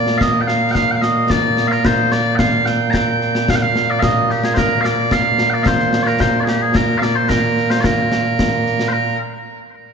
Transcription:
Already playing: bagpipes A#2 A#3 D5
0.07 snare
0.18 bagpipes D#5 F5, concert bass drum, snare
0.41 bagpipes G5
0.47 bagpipes F5, snare
0.71 bagpipes F5 G5, concert bass drum, snare
0.92 bagpipes G5
0.96 bagpipes F5
1.02 bagpipes D#5, snare
1.30 bagpipes D5, concert bass drum, snare
1.57 snare
1.67 bagpipes F5, snare
1.72 bagpipes A#4
1.85 bagpipes C5, concert bass drum, snare
2.12 bagpipes D5, snare
2.36 bagpipes F5 G5, concert bass drum, snare
2.66 bagpipes G5, snare
2.90 bagpipes G5 A#5, concert bass drum, snare
3.21 snare
3.35 snare
3.48 bagpipes F5, concert bass drum, snare
3.56 bagpipes G5
3.62 bagpipes F5
3.75 snare
3.90 bagpipes D5
3.99 bagpipes D#5 F5, concert bass drum, snare
4.30 bagpipes G4, snare
4.43 bagpipes G#4, snare
4.54 bagpipes A#4 C5, concert bass drum, snare
4.81 bagpipes D5 F5, snare
5.11 bagpipes F5, concert bass drum, snare
5.38 snare
5.50 bagpipes D5 G5
5.63 bagpipes C5 F5, concert bass drum, snare
5.80 snare
5.93 snare
6.03 bagpipes A#4 D5, snare
6.20 bagpipes C5, concert bass drum, snare
6.40 bagpipes G#4 D5
6.47 bagpipes G4, snare
6.62 bagpipes G#4
6.75 bagpipes A#4, concert bass drum, snare
6.98 bagpipes D5 F5, snare
7.16 bagpipes C5
7.29 bagpipes A#4, concert bass drum, snare
7.57 snare
7.70 bagpipes C5, snare
7.81 bagpipes A#4 D5, concert bass drum, snare
8.12 snare
8.39 concert bass drum, snare
8.66 snare
8.79 snare
8.88 bagpipes C5
8.93 bagpipes A#4

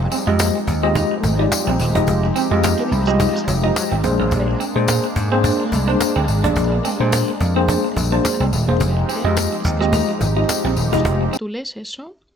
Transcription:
Already playing: analog synth pad F3 G#3 C4 D#4 G4
0.11 clean electric guitar C4, cajon slap, tambourine
0.27 slap bass F2, tine electric piano G#3 F4 G4 D#5, clean electric guitar G#3
0.39 clean electric guitar A#3, cajon slap, tambourine
0.55 muted clean electric guitar stroke
0.67 slap bass D#2, cajon bass, tambourine
0.83 tine electric piano G#3 F4 G4 D#5, clean electric guitar C4
0.95 clean electric guitar D#4, cajon bass, tambourine
1.11 muted clean electric guitar stroke
1.23 slap bass G#1, cajon bass, tambourine
1.39 tine electric piano G#3 F4 G4 D5, clean electric guitar D#4, cajon slap
1.52 cajon slap, tambourine
1.67 slap bass A#1, clean electric guitar C4
1.79 slap bass D#1, muted clean electric guitar stroke, tambourine
1.95 slap bass E1, tine electric piano G#3 F4 G4 D#5, clean electric guitar D#4, cajon bass
2.07 slap bass F1, cajon bass, tambourine
2.23 muted clean electric guitar stroke
2.35 clean electric guitar C4, cajon slap, tambourine
2.51 slap bass F2, tine electric piano G#3 F4 G4 D#5, clean electric guitar G#3, cajon slap
2.63 clean electric guitar A#3, cajon slap, tambourine
2.79 muted clean electric guitar stroke
2.91 slap bass C2, cajon slap, tambourine
3.07 tine electric piano G#3 F4 G4 D#5, clean electric guitar C4, cajon slap
3.20 clean electric guitar D#4, cajon bass, tambourine
3.36 muted clean electric guitar stroke
3.48 slap bass F1, cajon bass, tambourine
3.63 tine electric piano G#3 F4 G4 D#5, clean electric guitar D#4
3.76 cajon slap, tambourine
3.92 slap bass G#1, clean electric guitar C4
4.03 slap bass A#1, analog synth pad G#3 A#3 D4, tine electric piano A#3 D4 G#4 C5, muted clean electric guitar stroke, cajon bass, tambourine
4.20 slap bass A1, clean electric guitar A#3
4.31 slap bass A#1, cajon bass, tambourine
4.48 muted clean electric guitar stroke
4.60 clean electric guitar C4, cajon slap, tambourine
4.75 slap bass A#2, clean electric guitar G#3, tine electric piano A#3 D4 G#4 C5, cajon slap
4.88 clean electric guitar A#3, cajon slap, tambourine
5.04 muted clean electric guitar stroke
5.16 slap bass G#2, cajon bass, tambourine
5.32 tine electric piano A#3 D4 G#4 C5, clean electric guitar C4, cajon slap
5.44 clean electric guitar D4, cajon bass, tambourine
5.60 muted clean electric guitar stroke
5.72 slap bass C2, cajon bass, tambourine
5.88 tine electric piano A#3 D4 G#4 C5, clean electric guitar D4, cajon slap
6.00 cajon slap, tambourine
6.16 slap bass D2, clean electric guitar C4
6.28 slap bass G#1, muted clean electric guitar stroke, tambourine
6.44 slap bass A1, tine electric piano A#3 D4 G#4 D5, clean electric guitar D4, cajon bass
6.56 slap bass A#1, cajon bass, tambourine
6.72 muted clean electric guitar stroke, cajon slap
6.84 clean electric guitar C4, cajon slap, tambourine
7.00 slap bass A#2, clean electric guitar G#3, tine electric piano A#3 D4 G#4 C5
7.12 clean electric guitar A#3, cajon slap, tambourine
7.28 muted clean electric guitar stroke, cajon slap
7.40 slap bass F2, cajon bass, tambourine
7.56 tine electric piano A#3 D4 G#4 C5, clean electric guitar C4, cajon slap
7.68 clean electric guitar D4, cajon bass, tambourine
7.84 muted clean electric guitar stroke
7.96 slap bass A#1, cajon bass, tambourine
8.12 tine electric piano A#3 D4 G#4 C5, clean electric guitar D4
8.25 cajon slap, tambourine
8.40 slap bass C2, clean electric guitar C4, cajon slap
8.52 slap bass D#1, muted clean electric guitar stroke, cajon slap, tambourine
8.68 slap bass E1, tine electric piano A#3 D4 G#4 C5, clean electric guitar A#3, cajon slap
8.80 slap bass F1, analog synth pad F3 G#3 C4 D#4 G4, cajon bass, tambourine
8.97 muted clean electric guitar stroke
9.08 clean electric guitar C4, cajon slap, tambourine
9.24 slap bass F2, tine electric piano G#3 F4 G4 D#5, clean electric guitar G#3, cajon slap
9.37 clean electric guitar A#3, cajon slap, tambourine
9.52 muted clean electric guitar stroke
9.65 slap bass D#2, cajon bass
9.80 tine electric piano G#3 F4 G4 D#5, clean electric guitar C4, cajon slap
9.93 clean electric guitar D#4, cajon bass, tambourine
10.09 muted clean electric guitar stroke
10.21 slap bass G#1, cajon bass, tambourine
10.36 tine electric piano G#3 F4 G4 D#5, clean electric guitar D#4, cajon slap
10.49 cajon slap, tambourine
10.64 slap bass A#1, clean electric guitar C4
10.77 slap bass D#1, muted clean electric guitar stroke, tambourine
10.92 slap bass E1, tine electric piano G#3 F4 G4 D#5, clean electric guitar D#4, cajon bass
11.05 slap bass F1, cajon bass
11.21 muted clean electric guitar stroke
11.32 clean electric guitar C4, cajon slap, tambourine

